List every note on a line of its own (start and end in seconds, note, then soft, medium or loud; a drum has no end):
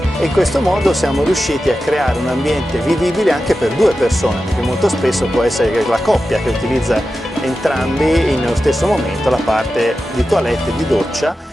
0.00 0.43 D3 medium
0.00 2.08 A3 medium
0.04 0.43 D2 loud
0.04 0.26 A3 loud
0.04 0.26 D4 medium
0.04 0.23 F4 loud
0.04 0.15 A4 medium
0.04 kick loud
0.04 crash loud
0.15 0.25 D5 medium
0.24 0.44 A3 medium
0.24 0.46 D4 medium
0.24 0.46 F4 medium
0.24 0.35 F5 medium
0.24 ride medium
0.35 0.46 D5 medium
0.44 1.23 D2 medium
0.44 0.85 D3 medium
0.44 0.67 A3 medium
0.44 0.66 D4 medium
0.44 0.63 F4 medium
0.44 0.56 B4 medium
0.44 kick loud
0.44 ride loud
0.56 0.67 C#5 medium
0.65 1.25 A3 medium
0.65 1.27 D4 medium
0.65 1.27 F4 medium
0.65 0.76 D5 medium
0.65 ride medium
0.76 0.86 A4 medium
0.85 0.97 C#5 medium
0.85 snare loud
0.85 ride loud
0.97 1.06 B4 medium
1.05 1.17 A4 medium
1.05 ride medium
1.17 1.27 B4 medium
1.25 1.65 D3 loud
1.25 1.47 A3 loud
1.25 1.46 D4 loud
1.25 1.44 F4 loud
1.25 1.37 D5 medium
1.25 snare loud
1.25 ride loud
1.37 1.47 A4 medium
1.46 1.66 A3 medium
1.46 1.67 D4 medium
1.46 1.68 F4 medium
1.46 1.58 C#5 medium
1.46 ride medium
1.59 1.68 D5 medium
1.66 2.06 D3 medium
1.66 1.90 A3 loud
1.66 1.89 D4 loud
1.66 1.87 F4 loud
1.66 1.79 C#5 medium
1.66 ride loud
1.79 1.89 B4 medium
1.87 2.08 D4 medium
1.87 2.07 F4 medium
1.87 1.99 D5 medium
1.87 ride medium
1.91 2.09 A3 medium
1.99 2.09 B4 medium
2.08 2.86 E2 loud
2.08 2.49 E3 loud
2.08 2.30 B3 loud
2.08 2.29 D4 medium
2.08 2.27 G#4 loud
2.08 2.19 E5 medium
2.08 kick loud
2.08 ride loud
2.19 2.29 C#5 medium
2.28 2.49 B3 medium
2.28 2.50 D4 medium
2.28 2.51 G#4 medium
2.28 2.39 B4 medium
2.28 ride medium
2.39 2.48 D5 medium
2.49 3.29 E3 medium
2.49 2.72 B3 medium
2.49 2.70 D4 medium
2.49 2.69 G#4 medium
2.49 2.59 D5 medium
2.49 snare soft
2.49 ride loud
2.59 2.69 B4 medium
2.69 3.31 D4 medium
2.69 3.32 G#4 medium
2.69 2.79 C#5 medium
2.69 ride medium
2.73 3.30 B3 medium
2.79 2.89 D5 medium
2.89 2.99 B4 medium
2.89 snare loud
2.89 ride medium
2.99 3.09 D5 medium
3.09 3.19 C#5 medium
3.09 ride medium
3.19 3.29 B4 medium
3.29 3.70 E3 loud
3.29 3.53 B3 medium
3.29 3.51 D4 loud
3.29 3.40 E5 medium
3.29 snare loud
3.29 ride loud
3.33 3.49 G#4 loud
3.40 3.51 C#5 medium
3.50 3.70 B3 medium
3.50 3.70 D4 medium
3.50 3.72 G#4 medium
3.50 3.61 B4 medium
3.50 ride medium
3.62 3.71 E5 medium
3.70 4.11 E3 loud
3.70 3.92 B3 loud
3.70 3.92 D4 loud
3.70 3.82 G#4 loud
3.70 3.90 G#4 loud
3.70 ride loud
3.82 3.92 B4 medium
3.91 4.11 B3 medium
3.91 4.11 D4 medium
3.91 4.10 G#4 medium
3.91 4.02 G#4 medium
3.91 ride medium
4.03 4.13 B4 medium
4.11 4.50 F#2 loud
4.11 4.50 F#3 medium
4.11 4.34 A3 loud
4.11 4.33 C#4 loud
4.11 4.30 F#4 loud
4.11 4.22 A4 medium
4.11 kick loud
4.11 crash loud
4.24 4.33 C#5 medium
4.31 4.52 A3 medium
4.31 4.53 C#4 medium
4.31 4.53 F#4 medium
4.31 4.42 E5 medium
4.31 snare soft
4.31 ride medium
4.42 4.53 C#5 medium
4.51 5.29 F#2 loud
4.51 4.92 F#3 medium
4.51 4.74 A3 medium
4.51 4.73 C#4 medium
4.51 4.70 F#4 medium
4.51 4.63 A4 medium
4.51 kick loud
4.51 ride loud
4.63 4.73 B4 medium
4.72 5.33 A3 medium
4.72 5.32 C#4 medium
4.72 5.34 F#4 medium
4.72 4.84 C#5 medium
4.72 ride medium
4.84 4.93 A4 medium
4.92 5.03 C#5 medium
4.92 snare loud
4.92 ride medium
5.05 5.15 B4 medium
5.13 5.24 A4 medium
5.13 snare soft
5.13 ride medium
5.25 5.34 B4 medium
5.31 5.72 F#3 loud
5.31 5.56 A3 loud
5.31 5.54 C#4 loud
5.31 5.52 F#4 loud
5.31 5.45 C#5 loud
5.31 snare loud
5.31 ride loud
5.45 5.54 A4 medium
5.53 5.74 A3 medium
5.53 5.75 C#4 medium
5.53 5.76 F#4 medium
5.53 5.65 C#5 medium
5.53 snare soft
5.53 ride medium
5.65 5.75 D5 medium
5.73 6.13 F#3 medium
5.73 5.96 A3 loud
5.73 5.94 C#4 loud
5.73 5.84 C#5 medium
5.73 snare soft
5.73 ride loud
5.77 5.92 F#4 loud
5.86 5.95 B4 medium
5.93 6.15 A3 medium
5.93 6.14 C#4 medium
5.93 6.13 F#4 medium
5.93 6.05 C#5 medium
5.93 ride medium
6.05 6.14 A4 medium
6.14 6.92 A1 loud
6.14 6.55 A2 loud
6.14 6.52 E3 loud
6.14 6.36 A3 loud
6.14 6.34 C#4 loud
6.14 6.32 E4 loud
6.14 6.25 E5 loud
6.14 kick loud
6.14 ride loud
6.25 6.35 C#5 medium
6.33 6.54 A3 medium
6.33 6.54 C#4 medium
6.33 6.55 E4 medium
6.33 6.45 A4 medium
6.33 ride medium
6.45 6.54 C#5 medium
6.54 6.95 E3 medium
6.54 6.77 A3 medium
6.54 6.74 C#4 medium
6.54 6.73 E4 medium
6.54 6.65 C#5 medium
6.54 ride loud
6.65 6.75 A4 medium
6.74 7.34 A3 medium
6.74 7.34 C#4 medium
6.74 7.35 E4 medium
6.74 6.85 B4 medium
6.74 snare soft
6.74 ride medium
6.85 6.95 C#5 medium
6.95 7.06 B4 medium
6.95 snare loud
6.95 ride loud
7.06 7.16 D5 medium
7.16 7.25 C#5 medium
7.16 ride medium
7.25 7.35 B4 medium
7.33 7.73 A2 medium
7.33 7.75 E3 loud
7.33 7.56 A3 loud
7.33 7.55 C#4 loud
7.33 7.54 E4 loud
7.33 7.46 E5 medium
7.33 snare loud
7.33 ride loud
7.46 7.55 C#5 medium
7.55 7.75 A3 medium
7.55 7.76 C#4 medium
7.55 7.76 E4 medium
7.55 7.66 B4 medium
7.55 ride medium
7.67 7.77 E5 medium
7.75 7.94 F#2 medium
7.75 8.15 A2 loud
7.75 8.15 E3 loud
7.75 7.98 A3 medium
7.75 7.96 C#4 loud
7.75 7.94 E4 loud
7.75 7.87 G#4 medium
7.75 snare soft
7.75 ride loud
7.87 7.97 B4 medium
7.96 8.15 E2 medium
7.96 8.16 A3 medium
7.96 8.16 C#4 medium
7.96 8.15 E4 medium
7.96 8.08 A4 medium
7.96 snare soft
7.96 ride medium
8.08 8.18 C#5 medium
8.16 8.55 D2 loud
8.16 8.55 D3 loud
8.16 8.38 A3 loud
8.16 8.37 D4 loud
8.16 8.34 F4 loud
8.16 8.28 A4 loud
8.16 kick loud
8.16 crash loud
8.29 8.38 D5 medium
8.35 8.59 D4 medium
8.35 8.59 F4 medium
8.35 8.48 F5 medium
8.35 ride medium
8.39 8.57 A3 medium
8.48 8.58 D5 medium
8.57 9.34 D2 loud
8.57 8.98 D3 medium
8.57 8.78 A3 medium
8.57 8.78 D4 medium
8.57 8.75 F4 medium
8.57 8.68 B4 medium
8.57 kick loud
8.57 ride loud
8.69 8.78 C#5 medium
8.76 9.37 A3 medium
8.76 9.39 D4 medium
8.76 9.39 F4 medium
8.76 8.88 D5 medium
8.76 snare soft
8.76 ride medium
8.88 8.98 A4 medium
8.97 9.08 C#5 medium
8.97 snare loud
8.97 ride loud
9.08 9.18 B4 medium
9.18 9.28 A4 medium
9.18 snare soft
9.18 ride medium
9.28 9.39 B4 medium
9.37 9.77 D3 loud
9.37 9.60 A3 loud
9.37 9.59 D4 loud
9.37 9.57 F4 medium
9.37 9.49 D5 medium
9.37 snare loud
9.37 ride loud
9.49 9.59 A4 medium
9.58 9.78 A3 medium
9.58 9.79 D4 medium
9.58 9.80 F4 medium
9.58 9.69 C#5 medium
9.58 snare soft
9.58 ride medium
9.70 9.79 D5 medium
9.78 10.18 D3 medium
9.78 10.01 A3 loud
9.78 9.99 D4 loud
9.78 9.98 F4 loud
9.78 9.90 C#5 medium
9.78 ride loud
9.90 10.01 B4 medium
9.98 10.19 A3 medium
9.98 10.19 D4 medium
9.98 10.18 F4 medium
9.98 10.10 D5 medium
9.98 ride medium
10.10 10.20 B4 medium
10.18 10.96 E2 loud
10.18 10.59 E3 loud
10.18 10.41 B3 medium
10.18 10.40 D4 loud
10.18 10.38 G#4 loud
10.18 10.29 E5 loud
10.18 kick loud
10.18 ride loud
10.30 10.41 C#5 medium
10.39 10.60 B3 medium
10.39 10.61 D4 medium
10.39 10.62 G#4 medium
10.39 10.50 B4 medium
10.39 ride medium
10.50 10.59 D5 medium
10.59 11.29 E3 medium
10.59 10.82 B3 medium
10.59 10.80 D4 medium
10.59 10.69 D5 medium
10.59 ride loud
10.63 10.79 G#4 medium
10.70 10.79 B4 medium
10.79 11.29 D4 medium
10.79 11.29 G#4 medium
10.79 10.90 C#5 medium
10.79 ride medium
10.83 11.29 B3 medium
10.91 11.00 D5 medium
11.00 11.11 B4 medium
11.00 snare loud
11.00 ride medium
11.11 11.20 D5 medium
11.20 11.29 C#5 medium
11.20 ride medium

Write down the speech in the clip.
e in questo modo siamo riusciti a creare un ambiente vivibile anche per due persone perché molto spesso può essere la coppia che utilizza entrambi nello stesso momento la parte di toilette e di doccia